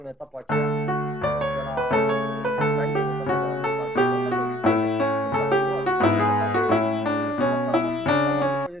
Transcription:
0.49 1.06 D3 soft
0.49 1.86 A3 soft
0.49 0.81 A4 medium
0.88 1.22 F#4 medium
1.21 1.77 D2 soft
1.21 1.39 D5 medium
1.41 1.69 C#5 medium
1.77 1.92 B4 medium
1.91 2.45 C#3 soft
1.91 2.55 A3 soft
1.91 2.09 A4 medium
2.09 2.43 C#5 medium
2.45 2.60 B4 medium
2.58 3.13 D3 soft
2.58 4.60 A3 soft
2.58 2.94 A4 medium
2.95 3.24 G4 medium
3.26 3.81 C#3 medium
3.26 3.63 F#4 medium
3.64 3.92 A4 medium
3.95 4.50 B2 medium
3.95 4.26 G4 medium
4.31 4.65 F#4 medium
4.64 5.19 A2 medium
4.64 5.96 A3 soft
4.64 4.99 E4 medium
5.00 5.33 C#4 medium
5.32 5.86 C#3 medium
5.32 5.50 A4 medium
5.52 5.79 G4 medium
5.86 6.02 F#4 medium
6.00 6.54 G#2 medium
6.00 6.64 B3 soft
6.00 6.19 E4 medium
6.19 6.52 G#4 medium
6.54 6.70 F#4 medium
6.69 7.23 A2 medium
6.69 7.39 C#4 soft
6.69 6.99 E4 medium
7.06 7.38 D4 medium
7.38 7.92 B2 medium
7.38 7.73 C#4 medium
7.74 8.06 E4 medium
8.06 8.60 C#3 medium
8.06 8.40 D4 medium
8.42 8.66 C#4 medium

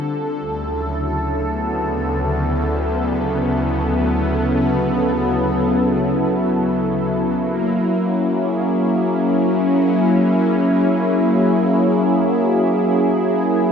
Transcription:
0.00 0.40 D3 medium
0.00 0.40 G3 medium
0.00 0.39 C4 medium
0.00 0.40 F4 medium
0.00 7.36 A4 medium
0.40 7.35 D2 medium
0.54 7.35 C#3 medium
0.62 13.71 F#3 medium
0.67 13.71 E4 medium
1.50 7.34 B3 medium
7.41 13.71 A#3 medium
8.01 13.71 C#4 medium
8.38 13.71 G#4 medium

